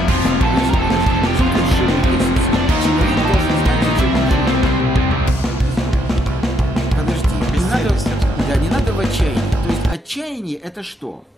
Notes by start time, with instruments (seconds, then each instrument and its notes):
0.08 picked electric bass F1, distorted electric guitar F2 C3 F3, overdriven electric guitar F4 F5, kick, crash
0.25 picked electric bass F1, snare
0.41 picked electric bass A#1, distorted electric guitar F2 C3 F3, overdriven electric guitar A4, kick, ride
0.45 overdriven electric guitar A5
0.56 picked electric bass C2, distorted electric guitar F2 C3 F3, snare
0.69 overdriven electric guitar A#4 A#5
0.73 picked electric bass F1, distorted electric guitar F2 C3 F3, kick, ride
0.78 overdriven electric guitar A4 A5
0.89 picked electric bass F1, snare
1.05 picked electric bass F1, distorted electric guitar F2 C3 F3, kick, ride
1.10 overdriven electric guitar A4 A5
1.21 distorted electric guitar F2 C3 F3, snare
1.26 overdriven electric guitar G4 G5
1.38 picked electric bass F1, distorted electric guitar F2 C3 F3, overdriven electric guitar F4, kick, ride
1.43 overdriven electric guitar F5
1.55 picked electric bass F1, snare
1.70 picked electric bass F1, distorted electric guitar F2 C3 F3, overdriven electric guitar D4, kick, ride
1.74 overdriven electric guitar D5
1.87 distorted electric guitar F2 C3 F3, overdriven electric guitar C4 C5, snare
2.03 picked electric bass F1, distorted electric guitar F2 C3 F3, kick, ride
2.20 picked electric bass F1, snare
2.36 picked electric bass F1, distorted electric guitar F2 C3 F3, kick, ride
2.53 picked electric bass F1, distorted electric guitar F2 C3 F3, overdriven electric guitar D4 D5, snare
2.68 picked electric bass D#2, distorted electric guitar D#3 A#3 D#4, overdriven electric guitar D#4 D#5, kick, crash
2.85 picked electric bass D#2, snare
3.01 picked electric bass G2, distorted electric guitar D#3 A#3 D#4, overdriven electric guitar G4 G5, kick, ride
3.17 picked electric bass A#1, distorted electric guitar D#3 A#3 D#4, snare
3.24 overdriven electric guitar A4 A5
3.33 picked electric bass D#2, distorted electric guitar D#3 A#3 D#4, overdriven electric guitar G4 G5, kick, ride
3.49 picked electric bass D#2, snare
3.65 picked electric bass A#1, distorted electric guitar D#3 A#3 D#4, overdriven electric guitar D#4 D#5, kick, ride
3.82 distorted electric guitar D#3 A#3 D#4, snare
3.98 picked electric bass C2, distorted electric guitar C3 G3 C4, overdriven electric guitar E4 E5, kick, ride
4.14 picked electric bass C2, snare
4.29 picked electric bass C2, distorted electric guitar C3 G3 C4, overdriven electric guitar D4 D5, kick, ride
4.46 distorted electric guitar C3 G3 C4, overdriven electric guitar C4 C5, snare
4.62 picked electric bass C2, distorted electric guitar C3 G3 C4, kick, snare
4.80 picked electric bass C2, high tom
4.95 picked electric bass C2, distorted electric guitar C3 G3 C4, kick, mid tom
5.11 picked electric bass C2, distorted electric guitar C3 G3 C4, floor tom
5.27 picked electric bass C2, kick, crash
5.44 picked electric bass C2, snare
5.60 picked electric bass C2, kick, crash
5.77 picked electric bass C2, snare
5.93 picked electric bass C2, kick, crash
6.09 picked electric bass C2, snare
6.18 kick
6.26 picked electric bass C2, kick, crash
6.43 picked electric bass C2, snare
6.59 picked electric bass C2, kick, crash
6.75 picked electric bass C2, snare
6.91 picked electric bass C2, kick, crash
7.07 picked electric bass C2, snare
7.24 picked electric bass C2, kick, crash
7.40 picked electric bass C2, snare
7.49 kick
7.57 picked electric bass C2, kick, crash
7.73 picked electric bass A1, snare
7.89 picked electric bass G1, kick, crash
8.06 picked electric bass G1, snare
8.22 picked electric bass G1, kick, crash
8.38 picked electric bass G1, snare
8.55 picked electric bass G1, kick, crash
8.70 picked electric bass G1, snare
8.79 kick
8.87 picked electric bass G1, kick, crash
9.04 picked electric bass G1, snare
9.20 picked electric bass G1, kick, crash
9.35 picked electric bass G1, snare
9.52 picked electric bass G1, kick, crash
9.69 picked electric bass G1, snare
9.85 picked electric bass G1, kick, crash